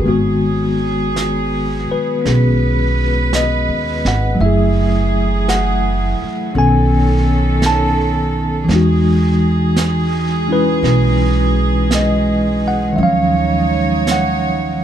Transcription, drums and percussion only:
0.06 brush sweep
1.16 brush sweep, snare, hi-hat pedal
2.25 brush sweep, snare
3.33 brush sweep, snare, hi-hat pedal
4.05 snare
4.40 brush sweep
5.49 brush sweep, snare, hi-hat pedal
6.55 brush sweep
7.62 brush sweep, snare, hi-hat pedal
8.69 brush sweep, snare
9.76 brush sweep, snare, hi-hat pedal
10.84 brush sweep, snare
11.91 brush sweep, snare, hi-hat pedal
12.98 brush sweep
14.07 brush sweep, snare, hi-hat pedal

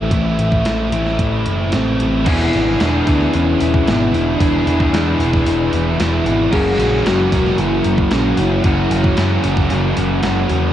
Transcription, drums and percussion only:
0.11 kick, closed hi-hat
0.39 closed hi-hat
0.52 kick
0.65 snare, closed hi-hat
0.92 closed hi-hat
1.07 snare
1.19 kick, closed hi-hat
1.46 closed hi-hat
1.72 snare, closed hi-hat
2.00 closed hi-hat
2.26 kick, open hi-hat, crash
2.53 open hi-hat
2.80 snare, open hi-hat
3.07 kick, open hi-hat
3.21 snare
3.34 open hi-hat
3.60 open hi-hat
3.74 kick
3.88 snare, open hi-hat
4.14 open hi-hat
4.41 kick, open hi-hat
4.67 open hi-hat
4.80 kick
4.94 snare, open hi-hat
5.20 open hi-hat
5.33 kick, snare
5.46 open hi-hat
5.73 open hi-hat
6.00 snare, open hi-hat
6.26 open hi-hat
6.52 kick, crash
6.79 open hi-hat
7.06 snare, open hi-hat
7.32 kick, open hi-hat
7.46 snare
7.58 open hi-hat
7.84 open hi-hat
7.98 kick
8.11 snare, open hi-hat
8.38 open hi-hat
8.64 kick, open hi-hat
8.91 open hi-hat
9.04 kick
9.17 snare, open hi-hat
9.44 open hi-hat
9.57 kick, snare
9.70 open hi-hat
9.97 open hi-hat
10.23 snare, open hi-hat
10.50 open hi-hat

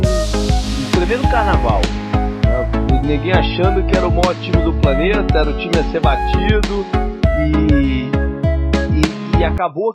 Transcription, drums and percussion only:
0.03 kick
0.49 kick
0.93 snare, clap
1.24 kick
1.54 kick
1.69 kick
1.83 snare, clap
2.43 kick
2.89 kick
3.94 snare
4.23 snare, clap
4.53 kick
4.83 kick
5.29 kick
5.73 snare, clap
6.04 kick
6.34 kick
6.49 kick
6.63 snare, clap
7.23 kick
7.69 kick
8.74 snare
9.03 cross-stick, snare, clap
9.33 kick

